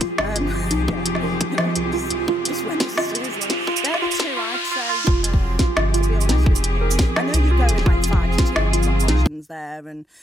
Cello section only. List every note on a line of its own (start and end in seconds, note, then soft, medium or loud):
0.00 4.33 F3 medium
0.00 4.33 C4 medium
0.00 4.33 G4 medium
0.00 4.33 G#4 medium
5.07 9.27 F3 medium
5.07 9.27 C4 medium
5.07 7.83 G4 medium
5.07 9.27 G#4 medium
7.87 9.27 F4 medium